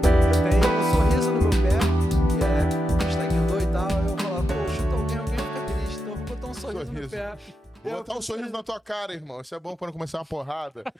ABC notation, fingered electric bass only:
X:1
M:4/4
L:1/16
Q:"Swing 16ths" 1/4=101
K:Edor
V:1 name="Fingered electric bass" clef=bass
E,,3 z3 D,,2 z E,, z E,, E,,2 D,, z | z E,, z E,, E,, z E, z3 E,, z2 D,, D,, ^D,, | D,,3 z3 C,,2 z D,, z D,, D,,2 C,, z | A,,, A,,, z A,,, A,, z A,, z3 A,,, z2 B,,, B,,, ^A,,, |]